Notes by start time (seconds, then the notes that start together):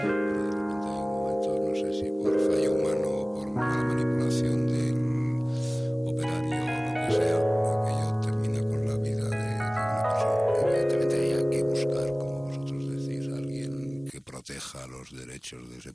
Already playing: F5 G#5
0.03 G#3 D#4 G4
0.07 A#4 C5
2.24 G#3 D#4 G4 A#4 B4
2.34 C5
3.56 B2 B3 D#4
3.60 A#4 C#5
6.23 G#5 B5
6.51 F#5 A#5
6.67 F5 G#5
6.95 D#5 F#5
7.08 A2 A3 G#4
7.13 B4 C5
7.21 C#5
9.32 E5 G#5
9.60 D#5 F#5
9.76 C#5 E5
10.04 B4 D#5
10.20 A4 C#5
10.48 G#4 B4
10.61 C#3 C#4 F4
10.66 C5 C#5
10.74 D#5